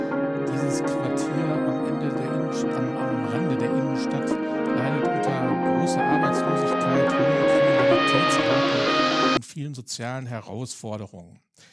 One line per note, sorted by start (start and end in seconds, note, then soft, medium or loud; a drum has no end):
0.00 1.19 C#3 medium
0.00 0.23 D#3 medium
0.00 0.36 G#3 medium
0.00 0.11 C#4 medium
0.00 1.20 C#4 medium
0.00 1.96 F4 medium
0.00 3.88 D#5 medium
0.11 0.23 C#4 medium
0.23 0.35 D#3 medium
0.36 0.47 G#3 medium
0.48 0.54 D#3 medium
0.60 0.67 C#4 medium
0.72 0.79 D#3 medium
0.84 0.95 C#4 medium
0.96 1.07 D#3 medium
1.08 1.19 G#3 medium
1.20 3.11 C3 medium
1.20 1.26 D#3 medium
1.32 1.38 C4 medium
1.39 3.89 C4 medium
1.43 1.50 D#3 medium
1.55 1.67 C4 medium
1.67 1.79 D#3 medium
1.67 5.80 A#4 medium
1.80 1.91 A#3 medium
1.92 1.98 D#3 medium
2.03 2.10 C4 medium
2.15 2.22 D#3 medium
2.28 2.39 C4 medium
2.39 2.51 D#3 medium
2.52 2.63 A#3 medium
2.63 2.70 D#3 medium
2.75 2.82 C4 medium
2.87 2.94 D#3 medium
2.99 3.11 C4 medium
3.11 3.23 D#3 medium
3.11 5.03 G#3 medium
3.23 3.35 A#3 medium
3.31 3.42 D#3 medium
3.31 5.80 D#4 medium
3.46 3.53 C4 medium
3.58 3.66 D#3 medium
3.70 3.82 C4 medium
3.83 3.94 D#3 medium
3.83 5.80 C5 medium
3.94 4.06 A#3 medium
4.07 4.14 D#3 medium
4.19 4.26 C4 medium
4.31 4.42 D#4 medium
4.42 4.54 D#3 medium
4.55 4.67 A#3 medium
4.67 4.79 C4 medium
4.79 4.86 D#3 medium
4.91 5.02 A#4 medium
5.02 6.95 F3 medium
5.02 5.15 F3 medium
5.02 6.94 C4 medium
5.02 5.11 F4 loud
5.02 5.28 F5 medium
5.02 riser medium
5.15 5.27 G#3 medium
5.15 7.71 G#4 medium
5.27 5.34 F3 medium
5.27 5.33 C5 medium
5.27 6.01 G5 loud
5.39 5.46 C4 medium
5.51 5.58 F3 medium
5.51 5.55 D#4 medium
5.63 5.74 C4 medium
5.63 5.68 G#4 medium
5.75 5.87 F3 medium
5.75 5.79 F4 medium
5.87 5.99 G#3 medium
5.87 7.72 G5 medium
5.99 6.06 F3 medium
5.99 6.05 C5 medium
5.99 6.25 G#5 loud
6.11 6.18 C4 medium
6.11 6.15 D#4 medium
6.23 6.30 F3 medium
6.23 6.29 F4 medium
6.23 6.96 D#5 medium
6.35 6.46 C4 medium
6.35 6.39 G4 loud
6.47 6.58 F3 medium
6.47 6.55 F4 loud
6.59 6.71 G#3 medium
6.71 6.78 F3 medium
6.71 6.77 C5 loud
6.83 6.90 C4 medium
6.94 8.87 C#3 medium
6.94 7.02 D#3 medium
6.94 6.99 D#4 medium
6.94 7.11 C#5 medium
7.01 8.87 C#4 medium
7.07 7.19 C#4 medium
7.07 7.13 G#4 medium
7.11 7.19 D#5 medium
7.17 7.31 D#3 medium
7.17 7.22 F4 medium
7.17 7.93 C#5 medium
7.29 7.43 G#3 medium
7.29 9.37 F4 medium
7.29 9.37 D#5 medium
7.43 7.50 D#3 medium
7.43 7.48 C5 medium
7.55 7.62 C#4 medium
7.55 7.58 D#4 medium
7.67 7.74 D#3 medium
7.67 7.72 F4 medium
7.78 7.90 C#4 medium
7.78 7.83 G4 loud
7.90 8.02 D#3 medium
7.90 7.99 F4 loud
7.90 8.40 D#5 loud
8.02 8.14 G#3 medium
8.14 8.22 D#3 medium
8.14 8.21 C5 medium
8.26 8.33 C#4 medium
8.38 8.45 D#3 medium
8.38 8.43 D#4 medium
8.38 8.75 C#5 medium
8.50 8.62 C#4 loud
8.50 8.57 G#4 medium
8.62 8.74 D#3 medium
8.62 8.67 F4 medium
8.74 8.86 G#3 medium
8.86 9.37 C3 medium
8.86 8.94 D#3 medium
8.86 8.93 C5 medium
8.86 9.37 D#5 medium
8.98 9.06 C4 medium
8.98 9.02 D#4 medium
9.11 9.18 D#3 medium
9.11 9.37 C4 medium
9.11 9.17 F4 medium
9.22 9.34 C4 loud
9.22 9.26 G4 loud
9.33 9.37 A#4 medium